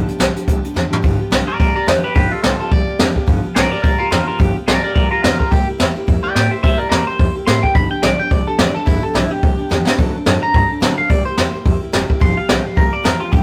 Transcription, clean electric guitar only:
Already playing: D5
1.47 A#4 D5
1.59 A#4 D5
1.75 A#4 D5
1.87 G4 B4
2.04 G4 B4
2.15 G4 B4
2.31 F4 A4
2.42 F4 A4
2.60 F4 A4
2.72 D5
3.55 A#4 D5
3.71 A#4 D5
3.82 A#4 D5
3.98 F4 A#4
4.11 F4 A#4
4.27 F4 A#4
4.39 G4
4.68 A#4 D5
4.83 A#4 D5
4.95 A#4 D5
5.11 F4 A#4
5.22 F4 A#4
5.39 F4 A#4
5.51 G4
6.23 D5 G5
6.35 D5 G5
6.51 C5 E5
6.63 C5 E5
6.78 A#4 D5
6.89 A#4 D5
7.07 C5
7.47 C6
7.63 G5
7.75 B5
7.91 G5
8.03 D5
8.20 G5
8.31 D5
8.47 A4
8.58 D5
8.74 A4
8.86 E4
9.03 A4
9.15 E4
9.31 G4
10.43 A#5
10.98 F5
11.10 D5
11.25 C5
12.22 C6
12.37 F5
12.49 G5
12.66 F5
12.77 A#4
12.93 D5
13.04 A#4
13.20 F4
13.32 G4

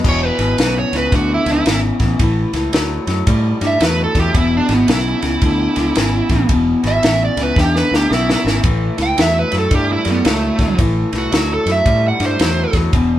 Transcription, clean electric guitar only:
0.04 E2 B2
0.38 E2 B2
0.58 E2 C#3
0.93 E2 C#3
1.12 E2 D3
1.46 E2 D3
1.66 E2 C#3
2.00 E2 C#3
2.20 A2 E3
2.54 A2 E3
2.73 A2 F#3
3.07 A2 F#3
3.27 A2 G3
3.61 A2 G3
3.80 A2 F#3
4.15 A2 F#3
4.34 E2 B2
4.68 E2 B2
4.88 E2 C#3
5.22 E2 C#3
5.42 E2 D3
5.76 E2 D3
5.95 E2 C#3
6.29 E2 C#3
6.49 E2 B2
6.83 E2 B2
7.02 E2 C#3
7.37 E2 C#3
7.56 E2 D3
7.91 E2 D3
8.10 E2 C#3
8.44 E2 C#3
8.64 A2 E3
8.97 A2 E3
9.17 A2 F#3
9.51 A2 F#3
9.71 A2 G3
10.05 A2 G3
10.25 A2 F#3
10.59 A2 F#3
10.78 A2 E3
11.12 A2 E3
11.32 A2 F#3
11.66 A2 F#3
11.86 A2 G3
12.20 A2 G3
12.40 A2 F#3
12.74 A2 F#3
12.94 E2 B2

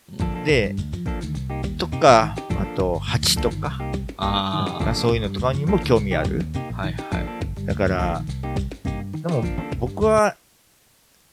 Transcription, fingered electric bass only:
0.20 G1
0.36 muted fingered electric bass stroke
0.48 F1
0.65 G2
0.79 D2
1.06 muted fingered electric bass stroke
1.23 D2
1.36 C2
1.64 D#2
2.08 A1
2.50 G1
2.78 G1
2.94 G1
3.08 D2
3.51 G1
3.64 C2
4.22 G2
4.80 G1
4.96 muted fingered electric bass stroke
5.09 F1
5.25 G2
5.39 D2
5.67 muted fingered electric bass stroke
5.84 D2
5.98 C2
6.25 D#2
6.70 A#1
7.12 G1
7.28 muted fingered electric bass stroke
7.41 G1
7.57 G1
7.70 D2
8.15 A#1
8.28 C2
8.72 muted fingered electric bass stroke
8.85 G2
9.43 G1
9.58 muted fingered electric bass stroke
9.71 F1
9.86 G2
10.00 D2

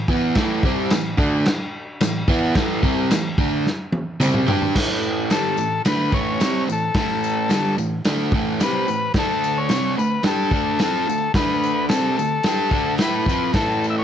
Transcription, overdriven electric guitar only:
0.08 E3 B3 E4
0.37 A2 E3 A3
0.65 C3 G3 C4
0.92 A2 E3
1.17 D3 A3 D4
2.01 A2 E3
2.28 E3 B3 E4
2.56 A2 E3 A3
2.83 C3 G3 C4
3.12 A2 E3
3.39 D3 A3 D4
4.20 C3 G3 C4
4.47 G3 D4 G4
4.75 A2 E3 A3
5.31 G2 D3 G3
5.58 A2 E3
5.85 D3 A3 D4
6.12 A2 E3 A3
6.41 C3 G3 C4
6.68 A2 E3
6.96 A2 E3 A3
7.49 G2 D3 G3
7.78 A2 E3
8.05 D3 A3 D4
8.34 A2 E3 A3
8.61 C3 G3 C4
8.87 A2 E3
9.16 D3 A3 D4
9.70 C3 G3 C4
9.97 D3 A3
10.23 G3 D4 G4
10.51 D3 A3 D4
10.80 F3 C4 F4
11.08 D3 A3
11.36 D3 A3 D4
11.90 C3 G3 C4
12.18 D3 A3
12.45 G3 D4 G4
12.72 D3 A3 D4
13.00 A3 E4 A4
13.28 F3 C4 F4
13.54 A2 E3 A3

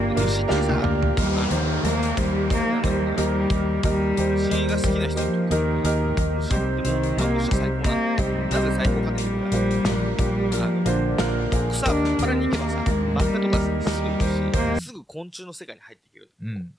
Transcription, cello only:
Already playing: A#3
1.19 G3
1.52 D#3
1.86 A#3
2.19 G3
2.54 A#3
2.86 G3
3.18 G3
3.87 G3
4.87 G3
5.20 F3
5.53 D#3
6.53 G3
6.86 D#3
7.19 A#3
7.52 G3
7.85 A#3
8.18 G3
8.53 G3
9.20 G3
10.19 G3
10.53 F3
10.86 D3
11.89 D4
12.23 C4
12.55 A#3
12.88 G#3
13.22 G3
13.83 G#3
13.90 G3
14.56 A#3

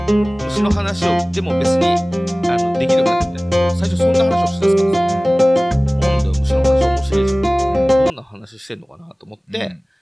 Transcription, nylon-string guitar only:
0.08 G#3
0.25 G#3
0.39 C3
0.56 G#3
1.02 F3
1.50 C4
1.64 C4
1.81 F4
2.12 G3
2.43 F4
2.75 C4
2.89 C4
3.06 F4
3.52 F3
4.00 C4
4.14 C4
4.31 F4
4.62 G3
4.93 F4
5.25 C4
5.39 C4
5.56 F4
6.02 F3
6.50 C4
6.64 C4
6.81 F4
7.12 G3
7.43 F4
7.74 C4
7.89 C4
8.06 F4

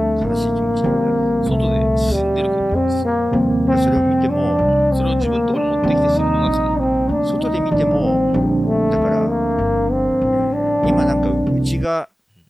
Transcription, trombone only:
Already playing: A3
0.25 A#3
1.49 A3
2.12 G3
2.75 C4
3.05 A#3
3.68 C4
4.30 D4
4.92 C4
5.23 A#3
5.54 D4
6.17 D#4
6.80 C4
7.11 D4
7.41 D#4
7.73 D4
7.99 D4
8.04 C4
8.66 A3
9.29 A#3
9.91 C4
10.53 D4

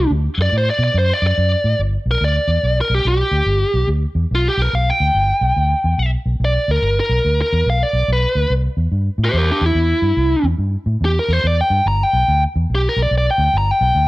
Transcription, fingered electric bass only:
0.10 D2
0.38 F#2
0.52 A2
0.79 B2
0.94 F#2
1.22 F#2
1.38 F#2
1.64 A2
1.79 G1
2.06 B1
2.21 D2
2.48 E2
2.63 B1
2.90 B1
3.05 B1
3.31 D2
3.46 G1
3.74 B1
3.88 D2
4.15 E2
4.31 B1
4.58 B1
4.73 B1
5.00 D2
5.15 G1
5.41 B1
5.57 D2
5.84 E2
5.98 B1
6.26 B1
6.40 B1
6.68 D2
6.82 G1
7.09 B1
7.25 D2
7.53 E2
7.66 B1
7.93 B1
8.08 B1
8.35 D2
8.50 C2
8.77 E2
8.92 G2
9.18 A2
9.33 E2
9.61 E2
9.75 E2
10.02 G2
10.17 C2
10.43 E2
10.58 G2
10.86 A2
11.01 E2
11.29 E2
11.44 E2
11.70 G2
11.86 G1
12.13 B1
12.28 D2
12.56 E2
12.70 B1
12.97 B1
13.11 B1
13.38 D2
13.53 G1
13.81 B1
13.95 D2

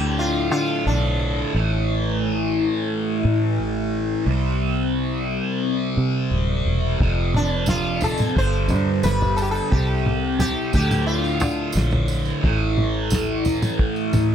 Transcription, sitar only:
Already playing: G4
0.19 F4
0.51 F4
0.87 D4
7.36 D4
7.69 F4
8.04 A4
8.38 C5
9.04 B4
9.36 A4
9.42 G4
9.51 A4
9.71 G4
10.40 G4
10.74 G4
11.06 F4

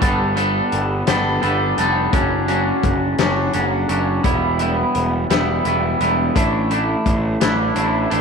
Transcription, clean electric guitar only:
0.00 G3 B3 D4 A4
0.36 G3 B3 D4 A4
1.07 G3 B3 D4 A4
1.42 G3 B3 D4 A4
1.78 G3 B3 D4 A4
2.13 F#3 C#4 D4
2.48 F#3 C#4 D4
3.19 F#3 C#4 D4
3.54 F#3 C#4 D4
3.89 F#3 C#4 D4
4.24 G3 B3 E4
4.60 G3 B3 E4
5.30 G3 B3 E4
5.65 G3 B3 E4
6.00 G3 B3 E4
6.35 A3 D4 E4
6.70 A3 D4 E4
7.41 A3 D4 E4
7.75 A3 D4 E4
8.10 A3 D4 E4

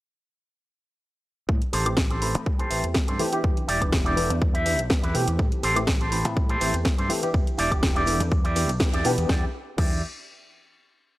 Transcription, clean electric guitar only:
1.73 G4 A4 C5
1.99 muted clean electric guitar stroke
2.10 G4 A4 C5
2.59 G4 A4 C5
3.07 G4 A4 C5
3.32 muted clean electric guitar stroke
3.68 E4 G4 D5
3.92 muted clean electric guitar stroke
4.05 E4 G4 D5
4.54 E4 G4 E5
5.03 E4 G4 B4
5.27 muted clean electric guitar stroke
5.63 G4 A4 C5
6.01 G4 A4 C5
6.49 G4 A4 C5
6.98 G4 A4 C5
7.22 muted clean electric guitar stroke
7.58 E4 G4 D5
7.83 muted clean electric guitar stroke
7.95 E4 G4 D5
8.44 E4 G4 D5
8.93 E4 G4 D5
9.18 muted clean electric guitar stroke
9.30 E4 G4 D5
9.78 E4 G4 D5

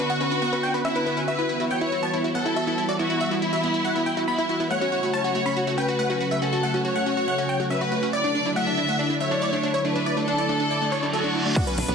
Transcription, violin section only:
0.00 F#4
0.85 E4
1.28 B4
1.71 C#5
2.35 A4
2.99 F#4
3.42 E4
4.28 E4
4.71 C#5
5.13 C#5
5.78 B4
6.42 A4
6.85 C#5
7.71 B4
8.14 D5
8.56 E5
9.21 C#5
9.85 B4
10.28 A4
11.13 F#4

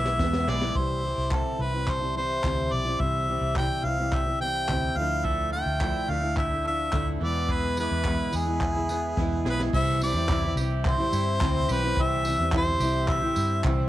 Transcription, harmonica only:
Already playing: E5
0.49 D5
0.76 C5
1.34 A4
1.62 B4
1.90 C5
2.17 C5
2.73 D5
3.00 E5
3.58 G5
3.85 F5
4.14 E5
4.41 G5
4.97 F5
5.25 E5
5.52 G5
6.10 F5
6.38 E5
6.67 E5
7.24 D5
7.52 B4
7.80 B4
8.36 G#4
9.49 B4
9.75 E5
10.03 D5
10.88 C5
11.72 B4
12.02 E5
12.57 C5
13.11 E5

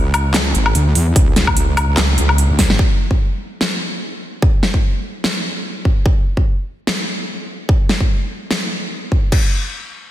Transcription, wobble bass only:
Already playing: C#2
0.55 G#1
0.75 D2
0.95 E2
1.16 C#2
1.36 C#2
1.57 C#2
1.97 C#2
2.18 C#2
2.50 C#2
2.70 G#1

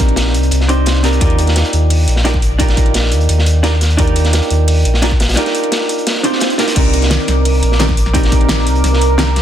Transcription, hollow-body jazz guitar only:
Already playing: C4 D4 D#4 G4 A#4
0.68 C4 D4 D#4 G4 C5
1.03 C4 D4 D#4 G4 A#4
1.20 D4 D#4 F4 G4 A#4
2.24 D4 D#4 F4 G4 A#4
2.58 D4 D#4 F4 G4 A#4
3.63 D4 D#4 F4 G4 A#4
3.97 D4 D#4 F4 G4 A#4
5.02 D4 D#4 F4 G4 A#4
5.36 D4 D#4 F4 G4 A#4
6.23 D4 D#4 F4 G4 C5
6.58 D4 D#4 F4 G4 A#4
6.75 C4 D4 D#4 G4 A#4
7.79 C4 D4 D#4 G4 A#4
8.13 C4 D4 D#4 G4 A#4
9.18 C4 D4 D#4 G4 A#4

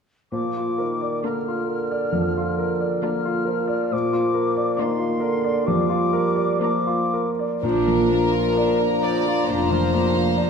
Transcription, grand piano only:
0.32 A#2
0.57 F4
0.78 A#4
1.01 D5
1.24 A#3
1.48 F4
1.68 A#4
1.91 D5
2.13 F3
2.37 F4
2.59 A#4
2.80 D5
3.02 A#3
3.25 F4
3.45 A#4
3.68 D5
3.92 A#2
4.13 F4
4.34 A#4
4.56 D5
4.79 A#3
4.99 F4
5.20 A#4
5.44 D5
5.68 F3
5.89 F4
6.13 A#4
6.36 D5
6.60 A#3
6.87 F4
7.14 A#4
7.39 D5
7.64 A#2
7.88 F3
8.09 A#3
8.32 F4
8.57 D5
8.80 A#4
9.03 D5
9.28 F4
9.49 A#2
9.72 F3
9.94 A#3
10.15 F4
10.36 D5

